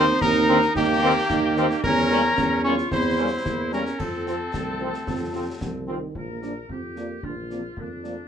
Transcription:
0.00 0.13 D#2 loud
0.00 0.20 C4 loud
0.00 0.18 D#4 loud
0.00 0.18 C5 loud
0.00 0.23 C6 loud
0.21 0.67 D#2 loud
0.21 0.47 C4 loud
0.21 0.72 D#4 loud
0.21 0.72 A#4 loud
0.21 0.75 A#5 loud
0.21 concert bass drum medium
0.21 snare medium
0.48 0.59 D#3 medium
0.48 0.58 A#3 loud
0.48 0.58 A#3 medium
0.48 0.58 C4 loud
0.48 0.58 C4 medium
0.48 0.61 D4 loud
0.62 snare medium
0.75 1.20 D#2 loud
0.75 1.80 A#3 loud
0.75 1.01 D#4 loud
0.75 1.80 G4 loud
0.75 1.85 G5 loud
0.75 concert bass drum medium
0.75 snare medium
1.03 1.12 D#3 medium
1.03 1.12 A#3 loud
1.03 1.13 A#3 medium
1.03 1.12 C4 medium
1.03 1.12 C4 loud
1.03 1.15 C4 loud
1.30 1.75 D#2 medium
1.30 1.80 D#4 loud
1.30 concert bass drum medium
1.30 snare medium
1.56 1.66 D#3 medium
1.56 1.66 A#3 medium
1.56 1.66 C4 medium
1.56 snare medium
1.71 snare medium
1.83 2.28 E2 loud
1.83 2.61 C#4 loud
1.83 2.34 C#4 loud
1.83 2.61 A#4 loud
1.83 2.64 A#5 loud
1.83 concert bass drum medium
1.83 crash soft
2.10 2.20 G3 medium
2.10 2.20 A#3 medium
2.10 2.20 C#4 medium
2.10 snare medium
2.37 2.82 E2 medium
2.37 2.88 C#4 medium
2.37 concert bass drum medium
2.37 snare medium
2.64 2.74 G3 medium
2.64 2.74 A#3 medium
2.64 2.74 C#4 medium
2.64 2.92 F4 loud
2.64 2.76 C#5 loud
2.64 2.89 C#6 loud
2.78 snare medium
2.91 3.37 E2 loud
2.91 3.24 C4 medium
2.91 3.69 E4 loud
2.91 3.69 C5 loud
2.91 3.45 C6 loud
2.91 concert bass drum medium
2.91 snare medium
3.18 3.27 G3 medium
3.18 3.29 G3 medium
3.18 3.29 A#3 medium
3.18 3.28 C#4 medium
3.46 3.91 E2 medium
3.46 3.75 A#3 medium
3.46 concert bass drum medium
3.46 snare medium
3.72 3.82 G3 medium
3.72 3.82 A#3 medium
3.72 3.99 C#4 medium
3.72 3.82 C#4 medium
3.72 4.01 C#4 medium
3.72 4.01 A#4 medium
3.72 4.01 A#5 medium
3.72 snare medium
3.86 snare medium
3.99 4.45 F2 medium
3.99 5.84 C4 medium
3.99 4.48 C4 medium
3.99 5.88 A4 medium
3.99 5.88 A5 medium
3.99 concert bass drum medium
3.99 crash soft
4.26 4.36 F3 medium
4.26 4.37 F3 medium
4.26 4.36 C4 medium
4.26 4.37 C4 medium
4.26 snare medium
4.53 4.94 C2 medium
4.53 5.04 A3 medium
4.53 concert bass drum medium
4.53 snare medium
4.80 4.90 F3 medium
4.80 4.91 F3 medium
4.80 4.90 C4 medium
4.80 4.91 C4 medium
4.94 snare medium
5.07 5.53 F2 medium
5.07 5.33 C4 medium
5.07 concert bass drum medium
5.07 snare medium
5.34 5.43 F3 medium
5.34 5.44 F3 medium
5.34 5.44 C4 medium
5.34 5.47 C4 medium
5.34 5.44 C4 medium
5.61 6.07 C2 medium
5.61 5.87 F3 medium
5.61 concert bass drum medium
5.61 snare medium
5.88 6.17 D#3 medium
5.88 5.97 F3 medium
5.88 5.98 C4 medium
6.15 6.61 A#1 soft
6.15 6.32 F3 medium
6.15 6.66 A#4 soft
6.15 concert bass drum medium
6.31 6.42 A#3 medium
6.42 6.52 F3 soft
6.42 6.52 A#3 soft
6.42 6.52 D4 soft
6.42 6.55 D4 medium
6.42 6.52 D5 soft
6.42 snare soft
6.69 7.15 F2 soft
6.69 6.81 C4 medium
6.69 7.24 G4 medium
6.69 concert bass drum medium
6.96 7.06 F3 soft
6.96 7.06 A#3 soft
6.96 7.21 A#3 medium
6.96 7.06 D4 soft
6.96 7.07 D5 soft
6.96 snare soft
7.23 7.69 A#1 soft
7.23 7.36 D4 medium
7.23 7.77 F4 soft
7.23 concert bass drum medium
7.50 7.60 F3 soft
7.50 7.60 A#3 soft
7.50 7.63 C4 medium
7.50 7.60 D4 soft
7.50 7.61 D5 soft
7.50 snare soft
7.77 8.23 F2 soft
7.77 7.90 A#3 medium
7.77 8.28 D4 soft
7.77 concert bass drum medium
8.03 8.13 F3 soft
8.03 8.17 A3 medium
8.03 8.13 A#3 soft
8.03 8.13 D4 soft
8.03 8.14 D5 soft
8.03 snare soft

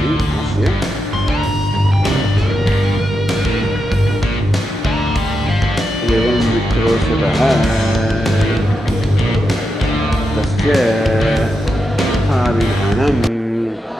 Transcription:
0.00 0.47 D2 loud
0.00 0.50 D3 loud
0.20 kick loud
0.20 open hi-hat medium
0.50 0.65 G1 medium
0.50 0.66 G2 medium
0.66 0.81 G1 loud
0.66 0.81 G2 loud
0.66 kick loud
0.82 muted picked electric bass stroke soft
0.82 muted overdriven electric guitar stroke medium
0.82 snare loud
0.82 open hi-hat medium
1.13 1.27 G1 medium
1.13 1.29 G2 medium
1.13 1.28 C6 loud
1.28 1.43 D2 loud
1.28 1.43 D3 loud
1.28 1.89 A#5 loud
1.28 kick loud
1.43 1.72 G1 medium
1.43 1.69 G2 medium
1.43 open hi-hat medium
1.74 2.03 G1 medium
1.74 2.00 G2 medium
1.92 2.06 G5 medium
2.05 2.20 C2 loud
2.05 2.20 C3 loud
2.05 2.37 D5 loud
2.05 snare loud
2.05 open hi-hat medium
2.20 2.49 G1 medium
2.20 2.46 G2 medium
2.37 4.19 A#4 loud
2.37 snare soft
2.51 2.67 G1 medium
2.51 2.65 G2 medium
2.67 2.96 G1 loud
2.67 2.97 G2 loud
2.67 kick loud
2.67 open hi-hat medium
2.99 3.14 G1 medium
2.99 3.12 G2 medium
3.14 3.29 G1 medium
3.14 3.29 G2 medium
3.29 3.45 G1 medium
3.29 3.45 G2 medium
3.29 snare loud
3.29 open hi-hat medium
3.45 3.60 A1 loud
3.45 3.60 A2 loud
3.45 kick loud
3.61 3.76 G1 medium
3.61 3.75 G2 medium
3.76 muted overdriven electric guitar stroke medium
3.76 muted picked electric bass stroke soft
3.92 4.06 G1 medium
3.92 4.06 G2 medium
3.92 kick medium
3.92 open hi-hat medium
4.07 4.23 G1 medium
4.07 4.23 G2 medium
4.23 4.38 A#1 medium
4.23 4.38 A#2 loud
4.23 kick loud
4.39 4.53 G1 medium
4.39 4.54 G2 medium
4.53 muted overdriven electric guitar stroke medium
4.53 snare loud
4.53 open hi-hat medium
4.85 5.43 D2 loud
4.85 5.46 D3 loud
4.85 5.17 F5 loud
4.85 5.16 A#5 loud
4.85 kick loud
5.16 5.45 D5 medium
5.16 5.47 G5 loud
5.16 kick loud
5.16 open hi-hat medium
5.47 5.61 G1 medium
5.47 5.62 G2 medium
5.47 5.77 C5 medium
5.47 5.78 F5 loud
5.62 5.77 G1 loud
5.62 5.78 G2 loud
5.62 kick loud
5.77 6.39 D5 loud
5.77 muted overdriven electric guitar stroke medium
5.77 snare loud
5.77 open hi-hat medium
6.08 6.37 A#1 loud
6.08 6.40 A#2 loud
6.08 kick loud
6.39 6.68 G1 loud
6.39 6.71 G2 loud
6.39 snare medium
6.70 6.85 A1 loud
6.70 6.87 A2 loud
6.70 kick medium
6.85 7.00 G1 loud
6.85 7.02 G2 loud
6.85 snare medium
7.02 7.17 D#2 loud
7.02 7.17 D#3 loud
7.02 kick medium
7.17 7.61 D2 medium
7.17 7.64 D3 loud
7.34 snare medium
7.49 snare medium
7.63 7.93 G1 loud
7.63 7.93 G2 loud
7.63 kick loud
7.63 crash loud
7.95 8.09 G1 medium
7.95 8.09 G2 medium
7.95 kick medium
8.10 8.25 G1 medium
8.10 8.23 G2 medium
8.10 kick medium
8.24 8.40 G1 medium
8.24 8.41 G2 medium
8.24 snare loud
8.24 open hi-hat medium
8.40 8.56 A1 loud
8.40 8.55 A2 medium
8.40 kick loud
8.55 8.72 G1 medium
8.55 8.70 G2 medium
8.55 kick medium
8.71 muted overdriven electric guitar stroke medium
8.71 muted picked electric bass stroke soft
8.87 9.03 G1 medium
8.87 9.01 G2 medium
8.87 kick loud
8.87 open hi-hat medium
9.03 9.18 G1 medium
9.03 9.19 G2 medium
9.03 kick medium
9.18 9.34 A#1 medium
9.18 9.33 A#2 loud
9.18 kick loud
9.34 9.49 G1 medium
9.34 9.49 G2 medium
9.34 kick medium
9.49 muted overdriven electric guitar stroke medium
9.49 muted picked electric bass stroke soft
9.49 snare loud
9.49 open hi-hat medium
9.81 10.39 D2 medium
9.81 10.42 D3 loud
9.81 kick loud
9.81 snare soft
10.12 kick loud
10.12 open hi-hat medium
10.43 10.58 G1 medium
10.43 10.57 G2 medium
10.43 kick medium
10.59 10.74 G1 loud
10.59 10.73 G2 loud
10.59 kick medium
10.74 muted overdriven electric guitar stroke medium
10.74 muted picked electric bass stroke soft
10.74 snare loud
10.74 open hi-hat medium
11.06 11.20 G1 medium
11.06 11.21 G2 medium
11.06 kick loud
11.21 11.36 D2 loud
11.21 11.36 D3 loud
11.21 kick medium
11.36 11.65 G1 medium
11.36 11.61 G2 medium
11.36 kick loud
11.36 open hi-hat medium
11.68 11.97 G1 medium
11.68 11.93 G2 medium
11.68 kick loud
11.98 12.13 C2 medium
11.98 12.14 C3 loud
11.98 snare loud
11.98 open hi-hat medium
12.14 12.43 G1 medium
12.14 12.40 G2 medium
12.14 kick medium
12.30 snare soft
12.46 12.60 G1 medium
12.46 12.59 G2 medium
12.46 kick medium
12.61 12.90 G1 loud
12.61 12.91 G2 loud
12.61 kick loud
12.61 open hi-hat medium
12.92 13.07 G1 medium
12.92 13.06 G2 medium
12.92 kick medium
13.07 13.22 G1 medium
13.07 13.22 G2 medium
13.07 kick medium
13.23 13.27 G1 medium
13.23 13.27 G2 medium
13.23 snare loud
13.23 open hi-hat medium

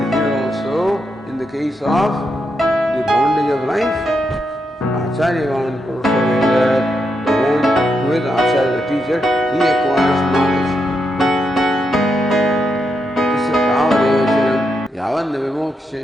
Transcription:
0.00 1.82 A2 soft
0.00 1.82 E3 soft
0.00 1.83 C#4 medium
0.00 0.11 F#4 medium
0.00 0.10 F#5 medium
0.12 1.82 E4 medium
0.12 1.81 E5 medium
1.86 2.56 C#3 soft
1.86 2.56 E3 soft
1.86 2.57 G#3 medium
2.59 3.06 E4 medium
2.59 3.10 E5 medium
3.08 3.79 G#4 medium
3.08 3.85 G#5 loud
3.81 4.06 E4 medium
3.81 4.07 E5 medium
4.06 5.51 D#4 medium
4.06 5.50 D#5 medium
4.81 5.14 B2 medium
4.81 5.14 D#3 soft
4.81 5.14 F#3 medium
6.04 7.73 A2 medium
6.04 7.72 E3 medium
6.04 6.33 C#4 loud
6.04 6.33 E4 medium
6.04 6.33 A4 medium
6.04 6.34 E5 loud
6.41 7.09 C#4 medium
6.41 7.09 E4 medium
6.41 7.09 A4 medium
6.41 7.09 E5 loud
7.26 7.56 C#4 medium
7.26 7.56 E4 medium
7.26 7.56 A4 medium
7.26 7.56 D#5 medium
7.63 7.76 C#4 medium
7.63 7.76 E4 medium
7.63 7.76 A4 medium
7.63 7.76 E5 loud
7.75 9.69 B2 medium
7.75 9.69 F#3 medium
7.75 8.25 D#4 medium
7.75 8.25 F#4 medium
7.75 8.25 B4 medium
7.75 8.25 F#5 medium
8.37 9.05 D#4 medium
8.37 9.05 F#4 medium
8.37 9.05 B4 medium
8.37 9.06 F#5 medium
9.23 9.52 D#4 medium
9.23 9.52 F#4 medium
9.23 9.52 B4 medium
9.23 9.53 F#5 medium
9.60 9.89 D#4 medium
9.60 9.89 F#4 medium
9.60 9.90 B4 medium
9.60 9.90 F#5 loud
9.97 11.90 F#2 medium
9.97 11.90 C#3 medium
9.97 10.26 C#4 loud
9.97 10.26 F#4 medium
9.97 10.26 A4 medium
9.97 10.27 F#5 loud
10.34 11.02 C#4 medium
10.34 11.02 F#4 medium
10.34 11.02 A4 medium
10.34 11.02 G#5 loud
11.19 11.49 C#4 medium
11.19 11.49 F#4 medium
11.19 11.49 A4 medium
11.19 11.49 F#5 loud
11.56 11.86 C#4 medium
11.56 11.86 F#4 medium
11.56 11.86 A4 medium
11.56 11.86 F#5 loud
11.93 13.86 G#2 medium
11.93 13.86 D#3 medium
11.93 12.22 B3 medium
11.93 12.23 D#4 medium
11.93 12.23 G#4 medium
11.93 12.23 D#5 loud
12.30 12.98 B3 medium
12.30 12.98 D#4 medium
12.30 12.99 G#4 medium
12.30 12.99 D#5 loud
13.16 13.45 B3 medium
13.16 13.46 D#4 medium
13.16 13.46 G#4 medium
13.16 13.46 D#5 medium
13.53 13.83 B3 medium
13.53 13.82 D#4 medium
13.53 13.83 G#4 medium
13.53 13.83 D#5 medium
13.90 14.87 A2 medium
13.90 14.87 E3 medium
13.90 14.20 C#4 medium
13.90 14.20 E4 medium
13.90 14.20 A4 medium
13.90 14.20 E5 loud
14.27 14.87 C#4 medium
14.27 14.87 E4 medium
14.27 14.87 A4 medium
14.27 14.87 E5 medium

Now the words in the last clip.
hear also in the case of the bondage of life, Acharyavan Purushava, the one who is Acharya, the teacher, he acquires knowledge. Tasya Tavadevacharam